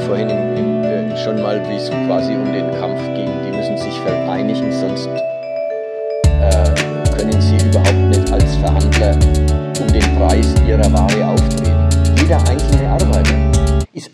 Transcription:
Already playing: twelve-string acoustic guitar B2 D4 F#4, vibraphone D5 E5
0.02 twelve-string acoustic guitar A3
0.29 twelve-string acoustic guitar D4, vibraphone E5
0.56 twelve-string acoustic guitar A3
0.83 twelve-string acoustic guitar D4, vibraphone D5
1.10 twelve-string acoustic guitar A3
1.37 twelve-string acoustic guitar D4, vibraphone D5
1.64 twelve-string acoustic guitar F#4
1.91 twelve-string acoustic guitar C3 G4, vibraphone E5
2.19 twelve-string acoustic guitar B3
2.45 twelve-string acoustic guitar E4, vibraphone D5
2.72 twelve-string acoustic guitar B3
2.99 twelve-string acoustic guitar E4, vibraphone D5
3.26 twelve-string acoustic guitar B3
3.53 twelve-string acoustic guitar E4, vibraphone E5
3.80 twelve-string acoustic guitar G4
4.08 twelve-string acoustic guitar C3 G4, vibraphone D5
4.35 twelve-string acoustic guitar B3
4.62 twelve-string acoustic guitar E4, vibraphone D5
4.89 twelve-string acoustic guitar B3
5.16 vibraphone E5
5.43 vibraphone D5
5.56 vibraphone D5
5.70 vibraphone A4
6.10 vibraphone D5
6.24 sub bass D2, twelve-string acoustic guitar D3, kick, closed hi-hat, shaker
6.51 twelve-string acoustic guitar A3, closed hi-hat, shaker
6.65 shaker
6.78 twelve-string acoustic guitar F#4, clap, closed hi-hat, shaker
7.05 twelve-string acoustic guitar C#4, kick, shaker
7.12 closed hi-hat
7.19 closed hi-hat, shaker
7.32 sub bass F#2, twelve-string acoustic guitar A3, closed hi-hat, shaker
7.59 twelve-string acoustic guitar C#4, closed hi-hat, shaker
7.73 closed hi-hat, shaker
7.86 twelve-string acoustic guitar F#4, clap, closed hi-hat, shaker
8.13 twelve-string acoustic guitar A3, shaker
8.27 sub bass A1, closed hi-hat, shaker
8.40 twelve-string acoustic guitar D3, kick, closed hi-hat, shaker
8.67 sub bass D2, twelve-string acoustic guitar A3, closed hi-hat
8.80 closed hi-hat, shaker
8.94 twelve-string acoustic guitar F#4, clap, closed hi-hat, shaker
9.03 shaker
9.12 shaker
9.21 twelve-string acoustic guitar C#4, kick, closed hi-hat, shaker
9.35 closed hi-hat, shaker
9.48 twelve-string acoustic guitar A3, closed hi-hat, shaker
9.75 twelve-string acoustic guitar C#4, closed hi-hat, shaker
9.88 sub bass D2, kick, closed hi-hat, shaker
10.02 twelve-string acoustic guitar F#4, clap, closed hi-hat, shaker
10.29 twelve-string acoustic guitar A3, shaker
10.43 closed hi-hat, shaker
10.56 sub bass C#2, twelve-string acoustic guitar C#3, kick, closed hi-hat, shaker
10.83 twelve-string acoustic guitar A3, closed hi-hat, shaker
10.97 closed hi-hat, shaker
11.10 twelve-string acoustic guitar G4, clap, closed hi-hat, shaker
11.37 twelve-string acoustic guitar C#4, kick, closed hi-hat, shaker
11.51 closed hi-hat, shaker
11.57 closed hi-hat
11.64 sub bass E2, twelve-string acoustic guitar A3, shaker
11.91 twelve-string acoustic guitar C#4, closed hi-hat, shaker
12.05 closed hi-hat, shaker
12.18 twelve-string acoustic guitar G4, clap, closed hi-hat, shaker
12.25 shaker
12.32 shaker
12.39 shaker
12.45 twelve-string acoustic guitar A3, shaker
12.59 sub bass A1, closed hi-hat, shaker
12.68 twelve-string acoustic guitar C#3, kick, closed hi-hat, shaker
12.73 shaker
12.77 shaker
12.99 sub bass C#2, twelve-string acoustic guitar A3, closed hi-hat, shaker
13.13 closed hi-hat, shaker
13.26 twelve-string acoustic guitar G4, clap, closed hi-hat, shaker
13.53 twelve-string acoustic guitar C#4, kick, closed hi-hat, shaker
13.67 closed hi-hat, shaker
13.81 sub bass E2, twelve-string acoustic guitar A3, closed hi-hat, shaker

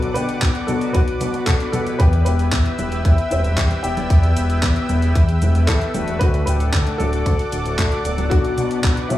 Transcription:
Already playing: analog synth bass B1, analog polysynth F#3 B3 D4 A4, grand piano F#4 B4, analog synth pad B4 D5 F#5 D6
0.02 closed hi-hat, cabasa
0.14 analog synth bass B2, analog polysynth D3 B3 D4 F#5, grand piano G4 B4, closed hi-hat, cabasa
0.29 closed hi-hat, cabasa
0.42 analog synth bass B1, kick, clap, closed hi-hat, cabasa
0.55 closed hi-hat, cabasa
0.67 analog synth bass B2, analog polysynth F#3 B3 D4 F#4, grand piano F#4 A4, closed hi-hat, high conga, cabasa
0.81 closed hi-hat, cabasa
0.93 analog synth bass B1, grand piano F#4 B4, kick, closed hi-hat, cabasa
1.08 closed hi-hat, cabasa
1.21 analog synth bass B2, analog polysynth F#3 B3 D4 F#4, closed hi-hat, high conga, cabasa
1.34 analog synth bass B2, analog polysynth F#3 B3 D4 F#4, closed hi-hat, cabasa
1.46 analog synth bass B1, grand piano F#4 A4, kick, clap, closed hi-hat, cabasa
1.60 analog polysynth F#3 B3 D4 F#4, closed hi-hat, cabasa
1.72 analog synth bass B2, analog polysynth B3 E4 G4 B4, grand piano F#4 A4, closed hi-hat, high conga, cabasa
1.87 analog synth bass B2, closed hi-hat, cabasa
1.99 analog synth bass E2, grand piano G4 B4, analog synth pad E5 G5 E6, kick, closed hi-hat, cabasa
2.13 closed hi-hat, cabasa
2.25 analog synth bass E1, analog polysynth B3 E4 G4 B4, grand piano G4 B4, closed hi-hat, cabasa
2.39 closed hi-hat, cabasa
2.52 analog synth bass E2, kick, clap, closed hi-hat, cabasa
2.66 closed hi-hat, cabasa
2.79 analog synth bass E1, analog polysynth B3 E4 G4 B4, closed hi-hat, high conga, cabasa
2.92 closed hi-hat, cabasa
3.04 analog synth bass E2, grand piano B3 E4, kick, closed hi-hat, cabasa
3.18 closed hi-hat, cabasa
3.30 analog synth bass E1, analog polysynth G3 E4 G4 B4, grand piano C4 E4, closed hi-hat, cabasa
3.44 analog synth bass E1, closed hi-hat, cabasa
3.58 analog synth bass E2, kick, clap, closed hi-hat, cabasa
3.71 closed hi-hat, cabasa
3.83 analog synth bass E1, analog polysynth B3 E4 G4 D5, grand piano E4 G4, closed hi-hat, cabasa
3.97 analog synth bass E1, closed hi-hat, high conga, cabasa
4.10 analog synth bass E2, kick, closed hi-hat, cabasa
4.23 closed hi-hat, cabasa
4.37 analog synth bass E1, analog polysynth B3 E4 G4 B4, closed hi-hat, cabasa
4.50 closed hi-hat, cabasa
4.63 analog synth bass E2, kick, clap, closed hi-hat, cabasa
4.76 closed hi-hat, cabasa
4.89 analog synth bass E1, analog polysynth B3 E4 G4 B4, closed hi-hat, high conga, cabasa
5.02 closed hi-hat, cabasa
5.15 analog synth bass E2, kick, closed hi-hat, cabasa
5.29 closed hi-hat, cabasa
5.42 analog synth bass E1, analog polysynth B3 E4 G4 B4, closed hi-hat, high conga, cabasa
5.55 analog synth bass E1, closed hi-hat, cabasa
5.67 analog synth bass E2, grand piano E4 A4, kick, clap, closed hi-hat, cabasa
5.81 closed hi-hat, cabasa
5.94 analog synth bass E1, analog polysynth A3 D4 F#4 B4, closed hi-hat, high conga, cabasa
6.08 analog synth bass E1, closed hi-hat, cabasa
6.19 analog synth bass D2, grand piano F#4 B4, analog synth pad A4 D5 F#5 D6, kick, closed hi-hat, cabasa
6.34 closed hi-hat, cabasa
6.46 analog synth bass D1, analog polysynth A3 D4 A4 F#5, grand piano G4 B4, closed hi-hat, cabasa
6.60 closed hi-hat, cabasa
6.73 analog synth bass D2, kick, clap, closed hi-hat, cabasa
6.87 closed hi-hat, cabasa
6.98 analog synth bass D1, analog polysynth A3 D4 F#4 A4, grand piano F#4 A4, closed hi-hat, high conga, cabasa
7.13 closed hi-hat, cabasa
7.26 analog synth bass D2, kick, closed hi-hat, cabasa
7.39 closed hi-hat, cabasa
7.52 analog synth bass D1, analog polysynth A3 D4 F#4 A4, closed hi-hat, cabasa
7.65 analog synth bass D1, closed hi-hat, cabasa
7.79 analog synth bass D2, kick, clap, closed hi-hat, cabasa
7.92 closed hi-hat, cabasa
8.05 analog synth bass D1, analog polysynth F#3 B3 D4 A4, closed hi-hat, cabasa
8.18 analog synth bass D1, closed hi-hat, high conga, cabasa
8.30 analog synth bass B1, grand piano D4 F#4, analog synth pad B4, kick, closed hi-hat, cabasa
8.45 closed hi-hat, cabasa
8.58 analog synth bass B2, analog polysynth F#3 B3 D4 F#4, closed hi-hat, cabasa
8.71 closed hi-hat, cabasa
8.84 analog synth bass B1, kick, clap, closed hi-hat, cabasa
8.97 closed hi-hat, cabasa
9.09 analog synth bass B2, analog polysynth F#3 B3 D4 F#4, grand piano C4 E4, closed hi-hat, high conga, cabasa

